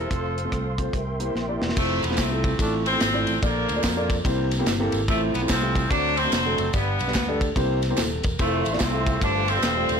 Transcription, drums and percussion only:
0.11 kick, closed hi-hat
0.38 closed hi-hat
0.52 kick, cross-stick, closed hi-hat
0.78 kick, closed hi-hat
0.93 kick, closed hi-hat
1.20 closed hi-hat
1.36 snare
1.62 snare
1.69 snare
1.76 kick, crash, tambourine
2.03 ride bell, tambourine
2.11 snare
2.17 kick, snare, clap, ride bell, tambourine
2.44 kick, ride bell, tambourine
2.59 kick, ride bell, tambourine
2.86 ride bell, tambourine
3.00 snare, clap, ride bell, tambourine
3.27 ride bell, tambourine
3.42 kick, ride bell, tambourine
3.68 ride bell, tambourine
3.83 kick, snare, clap, ride bell, tambourine
4.10 kick, ride bell, tambourine
4.25 kick, ride bell, tambourine
4.51 snare, ride bell, tambourine
4.66 snare, clap, ride bell, tambourine
4.92 ride bell, tambourine
5.08 kick, ride bell, tambourine
5.34 ride bell, tambourine
5.49 kick, snare, clap, ride bell, tambourine
5.75 kick, ride bell, tambourine
5.91 kick, ride bell, tambourine
6.17 ride bell, tambourine
6.32 snare, clap, ride bell, tambourine
6.58 ride bell, tambourine
6.73 kick, ride bell, tambourine
6.99 ride bell, tambourine
7.08 snare
7.14 kick, snare, clap, ride bell, tambourine
7.41 kick, ride bell, tambourine
7.56 kick, ride bell, tambourine
7.82 snare, ride bell, tambourine
7.97 snare, clap, ride bell, tambourine
8.23 kick, ride bell, tambourine
8.39 kick, ride bell, tambourine
8.65 ride bell, tambourine
8.73 snare
8.80 kick, snare, clap, ride bell, tambourine
9.06 kick, ride bell, tambourine
9.21 kick, ride bell, tambourine
9.48 ride bell, tambourine
9.63 snare, clap, ride bell, tambourine
9.89 ride bell, tambourine

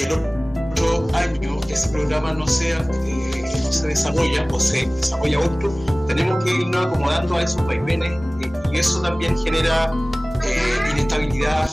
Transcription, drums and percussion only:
0.13 cajon bass
0.35 cajon slap
0.45 cajon slap
0.67 cajon slap
0.77 cajon bass
0.98 cajon slap
1.09 cajon bass
1.52 cajon slap
1.62 cajon slap
1.84 cajon bass
2.05 cajon slap
2.16 cajon slap
2.37 cajon slap
2.47 cajon bass
2.69 cajon slap
2.79 cajon bass
3.11 cajon slap
3.22 cajon slap
3.33 cajon slap
3.54 cajon bass
3.75 cajon slap
3.86 cajon slap
4.07 cajon slap
4.18 cajon bass
4.39 cajon slap
4.50 cajon bass
4.82 cajon bass
4.92 cajon slap
5.03 cajon slap
5.13 cajon slap
5.24 cajon bass
5.45 cajon slap
5.77 cajon slap
5.84 cajon bass, cajon slap
6.09 cajon slap
6.20 cajon bass
6.52 cajon slap
6.62 cajon slap
6.73 cajon slap
6.94 cajon bass
7.16 cajon slap
7.26 cajon slap
7.47 cajon slap
7.58 cajon bass
7.69 cajon slap
7.79 cajon slap
7.90 cajon bass
8.33 cajon slap
8.43 cajon slap
8.64 cajon bass
8.86 cajon slap
8.96 cajon slap
9.18 cajon slap
9.28 cajon bass
9.50 cajon slap
9.60 cajon bass
9.92 cajon slap
10.03 cajon slap
10.13 cajon slap
10.35 cajon bass
10.45 cajon slap
10.56 cajon slap
10.67 cajon slap
10.88 cajon slap
10.99 cajon bass
11.20 cajon slap
11.30 cajon bass
11.62 cajon bass

